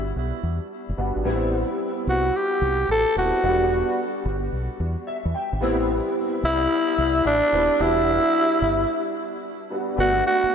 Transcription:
Already playing: fingered electric bass G1, grand piano G3 B3 D4 F#4
0.16 fingered electric bass B1
0.43 fingered electric bass E2
0.89 fingered electric bass F#1
0.97 fingered electric bass G1, grand piano G3 B3 D4 F#4
1.16 fingered electric bass G#1
1.24 fingered electric bass A1, grand piano G3 B3 C4 E4
2.07 fingered electric bass C2, tenor saxophone F#4
2.36 tenor saxophone G4
2.62 fingered electric bass C2
2.89 fingered electric bass A1, tenor saxophone A4
3.16 fingered electric bass D#1, grand piano G3 B3 C4 E4, tenor saxophone F#4
3.42 fingered electric bass E1, grand piano G3 B3 D4 F#4
4.25 fingered electric bass G1
4.52 fingered electric bass B1
4.80 fingered electric bass E2
5.07 grand piano E5
5.25 fingered electric bass E2
5.34 grand piano G5
5.53 fingered electric bass G#1
5.61 fingered electric bass A1, grand piano G3 B3 C4 E4
6.43 fingered electric bass C2, tenor saxophone E4
6.98 fingered electric bass C2
7.25 fingered electric bass A1, tenor saxophone D4
7.52 fingered electric bass D#1, grand piano G3 B3 C4 E4
7.79 fingered electric bass E1, grand piano G3 B3 D4 F#4, tenor saxophone E4
8.62 fingered electric bass G1
9.70 grand piano G3 B3 D4 F#4
9.97 fingered electric bass G1, grand piano A3 B3 D4 F#4, tenor saxophone F#4
10.27 tenor saxophone F#4
10.44 muted fingered electric bass stroke

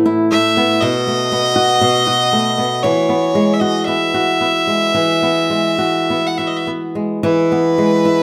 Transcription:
Already playing: nylon-string guitar A2 E3 A3 B3
0.06 nylon-string guitar E4
0.31 nylon-string guitar A3, fiddle E5
0.57 nylon-string guitar B3
0.81 nylon-string guitar B2, fiddle D#5
1.07 nylon-string guitar A3
1.32 nylon-string guitar B3
1.56 nylon-string guitar F#4
1.81 nylon-string guitar B2
2.07 nylon-string guitar F#4
2.33 nylon-string guitar A3
2.58 nylon-string guitar B3
2.83 nylon-string guitar E3, fiddle C#5
3.09 nylon-string guitar B3
3.35 nylon-string guitar G#3
3.53 fiddle E5
3.60 nylon-string guitar F#4, fiddle D#5
3.84 nylon-string guitar B3, fiddle E5
4.14 nylon-string guitar F#4
4.41 nylon-string guitar B3
4.67 nylon-string guitar G#3
4.94 nylon-string guitar E3
5.23 nylon-string guitar B3
5.50 nylon-string guitar G#3
5.78 nylon-string guitar F#4
6.10 nylon-string guitar B3
6.27 fiddle F#5
6.38 nylon-string guitar F#4, fiddle E5
6.47 fiddle D#5
6.56 fiddle E5
6.67 nylon-string guitar B3
6.95 nylon-string guitar G#3
7.23 nylon-string guitar E3, fiddle B4
7.52 nylon-string guitar B3
7.78 nylon-string guitar G#3
8.05 nylon-string guitar E4

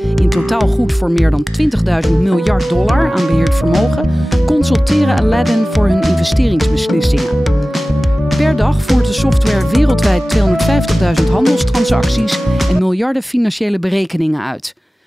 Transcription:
Already playing: synth pluck E3 A3 C#4 G4, soft synth lead G4
0.04 fingered electric bass A1
0.18 kick
0.32 fingered electric bass B1, synth pluck E3 A3 C#4 G4, finger snap
0.61 fingered electric bass A1, synth pluck E3 A3 C#4 G4, kick
0.89 kick
1.18 fingered electric bass A1, kick
1.47 fingered electric bass A1, finger snap
1.75 fingered electric bass A1
2.04 fingered electric bass B1, synth pluck F#3 B3 D#4 B4, ambient pad F#3 B3 D#4, soft synth lead A4, kick, snare
2.32 synth pluck F#3 B3 D#4 B4, soft synth lead B4
2.47 fingered electric bass B1, kick
2.61 soft synth lead B4, snare
2.75 fingered electric bass B1
2.89 fingered electric bass B2, synth pluck F#3 B3 D#4 B4, soft synth lead C#5, kick
3.18 snare
3.32 fingered electric bass B1
3.47 kick
3.61 fingered electric bass B1, soft synth lead D#5
3.75 fingered electric bass D2, snare
4.04 fingered electric bass D#2
4.32 fingered electric bass E2, ambient pad E3 G4, synth pluck G3 B3 E4 B4, soft synth lead B4, kick, snare
4.61 fingered electric bass E2, soft synth lead C#5
4.75 kick
4.89 fingered electric bass G2, soft synth lead C#5, snare
5.18 fingered electric bass E2, synth pluck G3 B3 E4 D5, soft synth lead D5, kick
5.32 synth pluck G3 B3 E4 B4
5.47 snare
5.75 fingered electric bass E2, kick
5.90 soft synth lead E5
6.04 fingered electric bass E2, snare
6.32 fingered electric bass C#2, kick
6.60 fingered electric bass D2, ambient pad D3 A3 F#4, synth pluck F#3 A3 D4 A4, soft synth lead A4, kick, snare
6.89 synth pluck F#3 A3 D4 A4, soft synth lead B4
7.04 fingered electric bass D2, kick
7.18 soft synth lead B4, snare
7.32 fingered electric bass D2
7.46 fingered electric bass D3, synth pluck F#3 A3 D4 A4, soft synth lead C#5, kick
7.75 snare
7.90 fingered electric bass D2
8.04 kick
8.18 fingered electric bass D2, soft synth lead D5
8.32 fingered electric bass D2, snare
8.61 fingered electric bass G1
8.89 fingered electric bass A1, synth pluck E3 A3 D4 A4, ambient pad E3 A3 D4, soft synth lead B4, kick, snare, closed hi-hat
9.18 fingered electric bass A1, soft synth lead C#5, closed hi-hat
9.32 kick
9.46 fingered electric bass B1, soft synth lead C#5, snare, closed hi-hat
9.61 closed hi-hat
9.75 fingered electric bass A1, synth pluck E3 A3 D4 A4, soft synth lead D5, kick, closed hi-hat
9.89 synth pluck E3 A3 D4 A4, closed hi-hat
10.03 kick, snare, closed hi-hat
10.32 fingered electric bass A1, kick, snare, closed hi-hat
10.47 soft synth lead E5
10.61 fingered electric bass A1, snare, closed hi-hat
10.89 fingered electric bass A1, snare, closed hi-hat
11.18 fingered electric bass B1, synth pluck F#3 B3 D#4 B4, ambient pad F#3 B3 D#4, soft synth lead A4, kick, snare, closed hi-hat
11.46 synth pluck F#3 B3 D#4 B4, soft synth lead B4, snare, closed hi-hat
11.61 fingered electric bass B1, kick
11.75 soft synth lead B4, snare, closed hi-hat
11.89 fingered electric bass B1, closed hi-hat
12.03 fingered electric bass B2, synth pluck F#3 B3 D#4 B4, soft synth lead C#5, kick, snare, closed hi-hat
12.18 closed hi-hat
12.32 snare, closed hi-hat
12.46 fingered electric bass B1
12.61 kick, snare, closed hi-hat
12.75 fingered electric bass B1, soft synth lead D#5

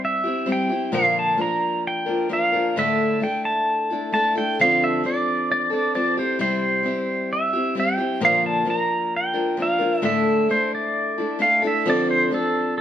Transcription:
Already playing: steel-string acoustic guitar G3 C4 E4 G4
0.05 pedal steel guitar E5
0.24 steel-string acoustic guitar C4 E4 G4
0.46 steel-string acoustic guitar G3 C4 E4 G4
0.52 pedal steel guitar G5
0.69 steel-string acoustic guitar C4 E4 G4
0.92 steel-string acoustic guitar A#2 D3 F3 A#3 D4 A#4, pedal steel guitar F5
1.19 pedal steel guitar A5
1.37 steel-string acoustic guitar F3 A#3 D4 A#4
1.42 pedal steel guitar A#5
1.87 pedal steel guitar G5
2.06 steel-string acoustic guitar F3 A#3 D4 A#4
2.29 steel-string acoustic guitar F3 A#3 D4 A#4
2.33 pedal steel guitar F5
2.52 steel-string acoustic guitar F3 A#3 D4 A#4
2.76 steel-string acoustic guitar A2 D3 A3 D4 E4 A4, pedal steel guitar E5
3.20 steel-string acoustic guitar A3 D4 E4 A4, pedal steel guitar G5
3.45 pedal steel guitar A5
3.90 steel-string acoustic guitar A3 D4 E4 A4
4.12 steel-string acoustic guitar A3 D4 E4 A4, pedal steel guitar A5
4.35 steel-string acoustic guitar A3 D4 E4 A4, pedal steel guitar G5
4.59 steel-string acoustic guitar D3 F3 C4 D4 A4, pedal steel guitar F5
4.84 pedal steel guitar E5
5.03 steel-string acoustic guitar F3 C4 D4 A4, pedal steel guitar D5
5.52 pedal steel guitar D5
5.70 steel-string acoustic guitar C4 D4 A4, pedal steel guitar D5
5.95 steel-string acoustic guitar F3 C4 D4 A4, pedal steel guitar D5
6.17 steel-string acoustic guitar C4 E4 G4, pedal steel guitar C5
6.39 steel-string acoustic guitar C3 G3 C4 E4 G4, pedal steel guitar C5
6.83 steel-string acoustic guitar G3 C4 E4 G4
7.33 pedal steel guitar E5
7.53 steel-string acoustic guitar C4 E4 G4
7.75 steel-string acoustic guitar G3 C4 E4 G4
7.80 pedal steel guitar G5
7.97 steel-string acoustic guitar C4 E4 G4
8.20 steel-string acoustic guitar A#2 D3 F3 A#3 D4 A#4
8.25 pedal steel guitar F5
8.46 pedal steel guitar A5
8.65 steel-string acoustic guitar F3 A#3 D4 A#4
8.70 pedal steel guitar A#5
9.16 pedal steel guitar G5
9.33 steel-string acoustic guitar F3 A#3 D4 A#4
9.57 steel-string acoustic guitar F3 A#3 D4 A#4
9.62 pedal steel guitar F5
9.78 steel-string acoustic guitar F3 A#3 D4 A#4
10.02 steel-string acoustic guitar A2 D3 A3 D4 E4 A4, pedal steel guitar E5
10.49 steel-string acoustic guitar A3 D4 E4 A4, pedal steel guitar C5
10.75 pedal steel guitar D5
11.18 steel-string acoustic guitar A3 D4 E4 A4
11.39 steel-string acoustic guitar A3 D4 E4 A4, pedal steel guitar F5
11.62 steel-string acoustic guitar A3 D4 E4 A4
11.67 pedal steel guitar E5
11.85 steel-string acoustic guitar D3 F3 C4 D4 A4
11.90 pedal steel guitar D5
12.11 pedal steel guitar C5
12.30 steel-string acoustic guitar F3 C4 D4 A4
12.34 pedal steel guitar A4

